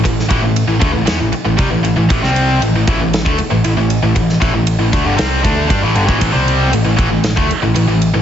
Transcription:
<<
  \new Staff \with { instrumentName = "Distorted electric guitar" } { \clef bass \time 4/4 \key a \minor \tempo 4 = 117 <a, e>8 <a, e>16 <a, e>8 <a, e>16 <d a>16 <a, e>16 <e b>16 <a, e>16 r16 <a, e>16 <c g>16 <a, e>16 <a, e>16 <a, e>16 | <a, e>16 <c g c'>8. <a, e>16 <a, e>16 <a, e>16 <a, e>8 <d a>16 r16 <a, e>16 <a, e>16 <a, e>8 <a, e>16 | <a, e>8 <a, e>16 <a, e>8 <a, e>16 <d a>16 <g, d>16 <c g c'>8 <d a d'>8 <g d'>16 <a, e>16 <g, d>16 <a, e>16 | <a, e>16 <c g c'>8. <a, e>16 <a, e>16 <a, e>16 <a, e>8 <d a>16 r16 <a, e>16 <a, e>16 <a, e>8 <a, e>16 | }
  \new Staff \with { instrumentName = "Picked electric bass" } { \clef bass \time 4/4 \key a \minor a,,8 a,,16 a,,8 a,,16 d,16 a,,16 e,16 a,,16 r16 a,,16 c,16 a,,16 a,,16 a,,16 | a,,16 c,8. a,,16 a,,16 a,,16 a,,8 d,16 r16 a,,16 a,,16 a,,8 a,,16 | a,,8 a,,16 a,,8 a,,16 d,16 g,,16 c,8 d,8 g,16 a,,16 g,,16 a,,16 | a,,16 c,8. a,,16 a,,16 a,,16 a,,8 d,16 r16 a,,16 a,,16 a,,8 a,,16 | }
  \new DrumStaff \with { instrumentName = "Drums" } \drummode { \time 4/4 <bd cymr>16 sn16 <bd cymr>8 cymr8 <bd cymr>8 <cymr sn>8 cymr8 <bd cymr>8 cymr8 | <bd cymr>16 sn16 cymr8 cymr8 <bd cymr>8 <cymr sn>16 bd16 cymr8 cymr8 cymr8 | <bd cymr>16 sn16 <bd cymr>8 cymr8 <bd cymr>8 <cymr sn>8 <bd cymr>8 <bd cymr>8 cymr16 bd16 | <bd cymr>8 cymr8 cymr8 <bd cymr>8 <cymr sn>16 bd16 cymr8 cymr8 cymr8 | }
>>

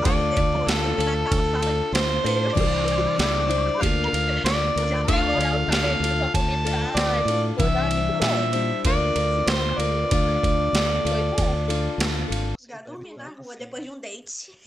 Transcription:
<<
  \new Staff \with { instrumentName = "Harmonica" } { \time 4/4 \key d \minor \tempo 4 = 95 d''4 a'2 c''4 | d''4 d''4 f''4 d''4 | f''4 f''4 a''4 d''4 | e''4 e''4 d''4 c''8 d''8~ |
d''2. r4 | }
  \new Staff \with { instrumentName = "Steel-string acoustic guitar" } { \time 4/4 \key d \minor <d a d' f' a'>4 <a d' f' a'>8 <d' f' a'>4 <d' f' a'>4 <d' f' a'>8 | <c e g d' e' c''>4 <g d' e' c''>8 <g d' e' c''>8 <d bes d' f' bes'>8 <d' f' bes'>4 <d' f' bes'>8 | <d a d' f' a'>4 <a d' f' a'>8 <d' f' a'>4 <d' f' a'>4 <d' f' a'>8 | <c e g d' e' c''>4 <g d' e' c''>8 <g d' e' c''>8 <d bes d' f' bes'>8 <d' f' bes'>4 <d' f' bes'>8 |
<d a d' f' a'>4 <a d' f' a'>8 <d' f' a'>4 <d' f' a'>4 <d' f' a'>8 | }
  \new Staff \with { instrumentName = "Fingered electric bass" } { \clef bass \time 4/4 \key d \minor d,8 d,8 d,8 d,8 d,4 d,8 a,8 | c,4 cis,4 d,8 d,8 d,8 d,8 | d,8 d,8 d,8 d,8 d,4 d,8 a,8 | c,4 bes,4 d,8 d,8 d,8 d,8 |
d,8 d,8 d,8 d,8 d,4 d,8 gis,,8 | }
  \new DrumStaff \with { instrumentName = "Drums" } \drummode { \time 4/4 <bd cymr>8 <bd cymr>8 <cymr sn>8 cymr8 <bd cymr>8 cymr8 <cymr sn>8 cymr8 | <cymc bd>8 cymr8 <cymr sn>8 cymr8 <bd cymr>8 cymr8 <cymr sn>8 cymr8 | <bd cymr>8 cymr8 <cymr sn>8 cymr8 <bd cymr>8 cymr8 <cymr sn>8 cymr8 | <bd cymr>8 cymr8 <cymr sn>8 cymr8 <bd cymr>8 cymr8 <cymr sn>8 cymr8 |
<bd cymr>8 <bd cymr>8 <cymr sn>8 cymr8 <bd cymr>8 cymr8 <cymr sn>8 cymr8 | }
>>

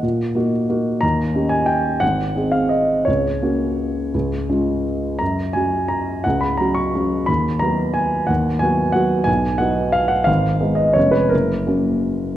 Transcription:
<<
  \new Staff \with { instrumentName = "Grand piano" } { \time 3/4 \key fis \major \tempo 4 = 175 fis''4. r4. | ais''4. gis''8 g''4 | fis''4. eis''8 dis''4 | cis''2.~ |
cis''2 r4 | ais''4 gis''4 ais''4 | fis''8 b''8 ais''8 cis'''4. | b''4 ais''4 gis''4 |
fis''4 gis''4 fis''4 | gis''4 fis''4 eis''8 fis''8 | eis''4. dis''8 cis''8 b'8 | ais'2. | }
  \new Staff \with { instrumentName = "Grand piano" } { \time 3/4 \key fis \major ais,4 <ais dis' fis'>4 <ais dis' fis'>4 | dis,4 <cis' dis' g'>2 | gis,,4 <bis dis' gis'>2 | cis,4 <ais cis' fis'>2 |
cis,4 <gis cis' eis'>2 | fis,4 <fis cis' fis'>2 | cis,4 <fis cis' fis'>4 <fis cis' fis'>4 | dis,4 <fis b fis'>2 |
dis,4 <fis b fis'>4 <fis b fis'>4 | b,,4 <fis b dis'>2 | gis,,4 <gis b dis'>4 <eis,, gis b cis'>4 | fis,,4 <fis ais cis'>2 | }
>>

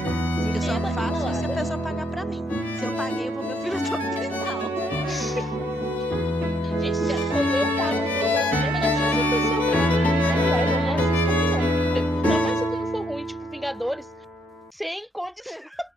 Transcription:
<<
  \new Staff \with { instrumentName = "Violin" } { \time 4/4 \key a \major \tempo 4 = 98 fis''4 e''2~ e''8 r8 | cis''16 d''16 fis''16 e''16 fis''8 e''8 fis''16 a''16 gis''16 e''16 fis''16 d''16 cis''16 e''16 | d''16 cis''16 b'16 a'16 b'2~ b'8. d''16 | cis''8. e''16 fis''16 d''16 e''16 gis''16 fis''8 e''16 cis''16 d''8. b'16 |
cis''16 b'16 a'16 cis''16 b'8 a'8 b'16 d''16 cis''8 b'4 | cis''8 r2. r8 | }
  \new Staff \with { instrumentName = "Cello" } { \time 4/4 \key a \major b2.~ b8 r8 | e'4 cis'4 a'4 fis'4~ | fis'2 gis'8 e'8 gis'4 | a'4 b'4 a'4 fis'4 |
e'2 gis'4 e'8 r8 | a8 r2. r8 | }
  \new Staff \with { instrumentName = "Grand piano" } { \time 4/4 \key a \major e,8 <gis e' b'>8 <gis e' b'>8 <gis e' b'>8 b,8 <gis e' b'>8 <gis e' b'>8 <gis e' b'>8 | a,8 <a e' cis''>8 <a e' cis''>8 <a e' cis''>8 fis,8 <a fis' cis''>8 <a fis' cis''>8 <a fis' cis''>8 | d,8 <a fis' b'>8 <a fis' b'>8 <a fis' b'>8 e,8 <gis e' b'>8 <gis e' b'>8 <gis e' b'>8 | fis,8 <a cis' a'>8 <a cis' a'>8 <a cis' a'>8 d,8 <a d' a'>8 <a d' a'>8 <a d' a'>8 |
e,8 <a cis' a'>8 <a cis' a'>8 <a cis' a'>8 e,8 <b d' gis'>8 <b d' gis'>8 <b d' gis'>8 | <a, a e' a' e''>8 r2. r8 | }
>>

